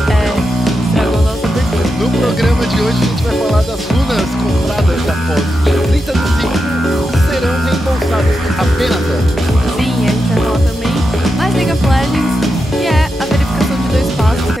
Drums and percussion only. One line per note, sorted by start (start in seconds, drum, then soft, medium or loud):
0.08 kick loud
0.08 open hi-hat medium
0.25 snare soft
0.25 open hi-hat soft
0.37 open hi-hat medium
0.55 open hi-hat soft
0.66 snare loud
0.66 open hi-hat medium
0.84 open hi-hat soft
0.97 open hi-hat medium
1.14 kick loud
1.14 open hi-hat soft
1.25 open hi-hat medium
1.44 snare medium
1.44 open hi-hat soft
1.55 kick medium
1.55 snare medium
1.55 open hi-hat loud
1.73 open hi-hat medium
1.85 snare loud
2.02 open hi-hat soft
2.14 open hi-hat medium
2.32 open hi-hat medium
2.43 kick loud
2.43 open hi-hat medium
2.61 snare medium
2.61 open hi-hat soft
2.72 open hi-hat medium
2.91 open hi-hat soft
3.02 snare loud
3.02 open hi-hat medium
3.20 open hi-hat soft
3.31 open hi-hat medium
3.49 kick loud
3.49 open hi-hat medium
3.61 open hi-hat medium
3.79 snare soft
3.79 open hi-hat soft
3.90 kick loud
3.90 open hi-hat medium
4.08 open hi-hat medium
4.19 snare loud
4.37 open hi-hat soft
4.49 kick medium
4.49 open hi-hat medium
4.66 snare soft
4.66 open hi-hat medium
4.78 kick loud
4.78 open hi-hat medium
4.96 snare medium
4.96 open hi-hat soft
5.07 open hi-hat medium
5.25 open hi-hat medium
5.37 snare loud
5.55 open hi-hat soft
5.67 open hi-hat medium
5.84 kick loud
5.84 open hi-hat soft
5.96 open hi-hat medium
6.14 snare medium
6.14 open hi-hat soft
6.25 kick medium
6.25 snare medium
6.25 open hi-hat medium
6.43 open hi-hat medium
6.54 snare loud
6.72 open hi-hat soft
6.84 open hi-hat medium
7.02 open hi-hat medium
7.13 kick loud
7.13 open hi-hat medium
7.31 snare medium
7.31 open hi-hat soft
7.43 open hi-hat medium
7.62 open hi-hat soft
7.72 snare loud
7.72 open hi-hat medium
7.91 open hi-hat soft
8.02 open hi-hat medium
8.19 kick loud
8.19 open hi-hat soft
8.21 open hi-hat soft
8.27 open hi-hat soft
8.31 open hi-hat medium
8.49 snare soft
8.49 open hi-hat soft
8.60 kick loud
8.60 snare medium
8.60 open hi-hat medium
8.78 open hi-hat soft
8.91 snare loud
8.91 open hi-hat medium
9.08 open hi-hat soft
9.19 kick medium
9.19 closed hi-hat medium
9.28 closed hi-hat medium
9.37 snare soft
9.37 closed hi-hat medium
9.42 closed hi-hat loud
9.48 kick loud
9.48 open hi-hat medium
9.67 snare medium
9.67 open hi-hat soft
9.78 open hi-hat medium
9.97 open hi-hat soft
10.07 snare loud
10.07 open hi-hat medium
10.26 open hi-hat soft
10.37 open hi-hat medium
10.55 kick loud
10.55 open hi-hat soft
10.67 open hi-hat medium
10.84 snare medium
10.84 open hi-hat soft
10.96 kick medium
10.96 snare medium
10.96 open hi-hat medium
11.14 open hi-hat soft
11.25 snare loud
11.25 open hi-hat medium
11.42 open hi-hat soft
11.55 open hi-hat medium
11.73 open hi-hat medium
11.84 kick loud
11.84 open hi-hat medium
12.02 snare medium
12.02 open hi-hat soft
12.13 open hi-hat medium
12.32 open hi-hat medium
12.42 snare loud
12.42 open hi-hat medium
12.61 open hi-hat soft
12.72 open hi-hat medium
12.90 kick loud
12.90 open hi-hat soft
13.02 open hi-hat medium
13.19 snare soft
13.19 open hi-hat soft
13.31 kick loud
13.31 snare medium
13.31 open hi-hat medium
13.50 open hi-hat soft
13.61 snare loud
13.61 open hi-hat medium
13.78 open hi-hat soft
13.90 kick medium
13.90 open hi-hat medium
14.07 snare soft
14.07 open hi-hat soft
14.19 kick loud
14.19 open hi-hat medium
14.38 snare medium
14.38 open hi-hat soft
14.49 open hi-hat medium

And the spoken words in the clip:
É, ele estragou a nossa abertura. No programa de hoje a gente vai falar das runas compradas após o dia 30 do 5 serão reembolsadas, apenas elas. Sim, e a gente vai falar também mais League of Legends, que é a verificação de dois passos que